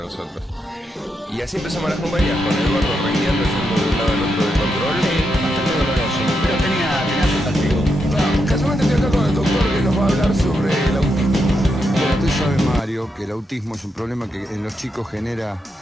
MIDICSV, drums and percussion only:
0, 0, Header, 1, 2, 480
1, 0, Start_track
1, 0, Tempo, 315789
1, 1398, Time_signature, 4, 2, 24, 8
1, 19448, End_track
2, 0, Start_track
2, 0, Title_t, "Drums"
2, 2378, Note_on_c, 9, 38, 67
2, 2530, Note_off_c, 9, 38, 0
2, 2622, Note_on_c, 9, 38, 72
2, 2774, Note_off_c, 9, 38, 0
2, 2862, Note_on_c, 9, 38, 77
2, 3014, Note_off_c, 9, 38, 0
2, 3112, Note_on_c, 9, 38, 83
2, 3264, Note_off_c, 9, 38, 0
2, 3328, Note_on_c, 9, 46, 54
2, 3329, Note_on_c, 9, 36, 106
2, 3480, Note_off_c, 9, 46, 0
2, 3481, Note_off_c, 9, 36, 0
2, 3801, Note_on_c, 9, 46, 52
2, 3810, Note_on_c, 9, 38, 103
2, 3953, Note_off_c, 9, 46, 0
2, 3962, Note_off_c, 9, 38, 0
2, 4051, Note_on_c, 9, 36, 75
2, 4203, Note_off_c, 9, 36, 0
2, 4285, Note_on_c, 9, 46, 53
2, 4287, Note_on_c, 9, 36, 89
2, 4437, Note_off_c, 9, 46, 0
2, 4439, Note_off_c, 9, 36, 0
2, 4774, Note_on_c, 9, 46, 50
2, 4783, Note_on_c, 9, 38, 92
2, 4926, Note_off_c, 9, 46, 0
2, 4935, Note_off_c, 9, 38, 0
2, 5003, Note_on_c, 9, 36, 72
2, 5155, Note_off_c, 9, 36, 0
2, 5240, Note_on_c, 9, 46, 54
2, 5242, Note_on_c, 9, 36, 87
2, 5392, Note_off_c, 9, 46, 0
2, 5394, Note_off_c, 9, 36, 0
2, 5715, Note_on_c, 9, 46, 51
2, 5724, Note_on_c, 9, 38, 107
2, 5867, Note_off_c, 9, 46, 0
2, 5876, Note_off_c, 9, 38, 0
2, 5961, Note_on_c, 9, 36, 79
2, 6113, Note_off_c, 9, 36, 0
2, 6194, Note_on_c, 9, 46, 50
2, 6200, Note_on_c, 9, 36, 92
2, 6346, Note_off_c, 9, 46, 0
2, 6352, Note_off_c, 9, 36, 0
2, 6682, Note_on_c, 9, 46, 48
2, 6691, Note_on_c, 9, 38, 99
2, 6834, Note_off_c, 9, 46, 0
2, 6843, Note_off_c, 9, 38, 0
2, 6920, Note_on_c, 9, 36, 96
2, 7072, Note_off_c, 9, 36, 0
2, 7164, Note_on_c, 9, 46, 52
2, 7316, Note_off_c, 9, 46, 0
2, 7634, Note_on_c, 9, 46, 53
2, 7643, Note_on_c, 9, 38, 105
2, 7786, Note_off_c, 9, 46, 0
2, 7795, Note_off_c, 9, 38, 0
2, 7884, Note_on_c, 9, 36, 80
2, 8036, Note_off_c, 9, 36, 0
2, 8123, Note_on_c, 9, 36, 97
2, 8123, Note_on_c, 9, 46, 56
2, 8275, Note_off_c, 9, 36, 0
2, 8275, Note_off_c, 9, 46, 0
2, 8596, Note_on_c, 9, 46, 50
2, 8605, Note_on_c, 9, 38, 96
2, 8748, Note_off_c, 9, 46, 0
2, 8757, Note_off_c, 9, 38, 0
2, 8832, Note_on_c, 9, 36, 72
2, 8984, Note_off_c, 9, 36, 0
2, 9058, Note_on_c, 9, 46, 58
2, 9069, Note_on_c, 9, 36, 91
2, 9210, Note_off_c, 9, 46, 0
2, 9221, Note_off_c, 9, 36, 0
2, 9537, Note_on_c, 9, 46, 55
2, 9546, Note_on_c, 9, 38, 103
2, 9689, Note_off_c, 9, 46, 0
2, 9698, Note_off_c, 9, 38, 0
2, 9789, Note_on_c, 9, 36, 79
2, 9941, Note_off_c, 9, 36, 0
2, 10010, Note_on_c, 9, 46, 55
2, 10026, Note_on_c, 9, 36, 91
2, 10162, Note_off_c, 9, 46, 0
2, 10178, Note_off_c, 9, 36, 0
2, 10497, Note_on_c, 9, 38, 56
2, 10649, Note_off_c, 9, 38, 0
2, 10747, Note_on_c, 9, 38, 75
2, 10899, Note_off_c, 9, 38, 0
2, 10986, Note_on_c, 9, 49, 106
2, 10992, Note_on_c, 9, 36, 113
2, 11138, Note_off_c, 9, 49, 0
2, 11144, Note_off_c, 9, 36, 0
2, 11466, Note_on_c, 9, 46, 55
2, 11475, Note_on_c, 9, 38, 109
2, 11618, Note_off_c, 9, 46, 0
2, 11627, Note_off_c, 9, 38, 0
2, 11714, Note_on_c, 9, 36, 79
2, 11866, Note_off_c, 9, 36, 0
2, 11948, Note_on_c, 9, 46, 58
2, 11957, Note_on_c, 9, 36, 91
2, 12100, Note_off_c, 9, 46, 0
2, 12109, Note_off_c, 9, 36, 0
2, 12441, Note_on_c, 9, 46, 50
2, 12450, Note_on_c, 9, 38, 98
2, 12593, Note_off_c, 9, 46, 0
2, 12602, Note_off_c, 9, 38, 0
2, 12682, Note_on_c, 9, 36, 75
2, 12834, Note_off_c, 9, 36, 0
2, 12925, Note_on_c, 9, 36, 90
2, 12929, Note_on_c, 9, 46, 56
2, 13077, Note_off_c, 9, 36, 0
2, 13081, Note_off_c, 9, 46, 0
2, 13401, Note_on_c, 9, 46, 56
2, 13410, Note_on_c, 9, 38, 105
2, 13553, Note_off_c, 9, 46, 0
2, 13562, Note_off_c, 9, 38, 0
2, 13647, Note_on_c, 9, 36, 78
2, 13799, Note_off_c, 9, 36, 0
2, 13884, Note_on_c, 9, 36, 92
2, 13891, Note_on_c, 9, 46, 54
2, 14036, Note_off_c, 9, 36, 0
2, 14043, Note_off_c, 9, 46, 0
2, 14373, Note_on_c, 9, 46, 48
2, 14382, Note_on_c, 9, 38, 99
2, 14525, Note_off_c, 9, 46, 0
2, 14534, Note_off_c, 9, 38, 0
2, 14605, Note_on_c, 9, 36, 96
2, 14757, Note_off_c, 9, 36, 0
2, 14862, Note_on_c, 9, 46, 54
2, 15014, Note_off_c, 9, 46, 0
2, 15330, Note_on_c, 9, 46, 51
2, 15339, Note_on_c, 9, 38, 106
2, 15482, Note_off_c, 9, 46, 0
2, 15491, Note_off_c, 9, 38, 0
2, 15560, Note_on_c, 9, 36, 84
2, 15712, Note_off_c, 9, 36, 0
2, 15803, Note_on_c, 9, 36, 89
2, 15815, Note_on_c, 9, 46, 54
2, 15955, Note_off_c, 9, 36, 0
2, 15967, Note_off_c, 9, 46, 0
2, 16284, Note_on_c, 9, 46, 54
2, 16293, Note_on_c, 9, 38, 98
2, 16436, Note_off_c, 9, 46, 0
2, 16445, Note_off_c, 9, 38, 0
2, 16515, Note_on_c, 9, 36, 76
2, 16667, Note_off_c, 9, 36, 0
2, 16760, Note_on_c, 9, 36, 94
2, 16762, Note_on_c, 9, 46, 57
2, 16912, Note_off_c, 9, 36, 0
2, 16914, Note_off_c, 9, 46, 0
2, 17238, Note_on_c, 9, 46, 59
2, 17247, Note_on_c, 9, 38, 107
2, 17390, Note_off_c, 9, 46, 0
2, 17399, Note_off_c, 9, 38, 0
2, 17470, Note_on_c, 9, 36, 78
2, 17622, Note_off_c, 9, 36, 0
2, 17706, Note_on_c, 9, 46, 58
2, 17710, Note_on_c, 9, 36, 94
2, 17858, Note_off_c, 9, 46, 0
2, 17862, Note_off_c, 9, 36, 0
2, 18178, Note_on_c, 9, 46, 47
2, 18187, Note_on_c, 9, 38, 103
2, 18330, Note_off_c, 9, 46, 0
2, 18339, Note_off_c, 9, 38, 0
2, 18426, Note_on_c, 9, 36, 73
2, 18578, Note_off_c, 9, 36, 0
2, 18659, Note_on_c, 9, 46, 52
2, 18663, Note_on_c, 9, 36, 88
2, 18811, Note_off_c, 9, 46, 0
2, 18815, Note_off_c, 9, 36, 0
2, 19126, Note_on_c, 9, 46, 55
2, 19135, Note_on_c, 9, 38, 102
2, 19278, Note_off_c, 9, 46, 0
2, 19287, Note_off_c, 9, 38, 0
2, 19382, Note_on_c, 9, 36, 81
2, 19448, Note_off_c, 9, 36, 0
2, 19448, End_track
0, 0, End_of_file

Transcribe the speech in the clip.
nosotros. Y así empezamos las compañías, con Eduardo rengueando, yendo de un lado al otro del control. Sí, bastante doloroso, pero tenía, tenía su atractivo. casualmente estoy acá con el doctor que nos va a hablar sobre el autismo. Bueno, usted sabe, Mario, que el autismo es un problema que en los chicos genera...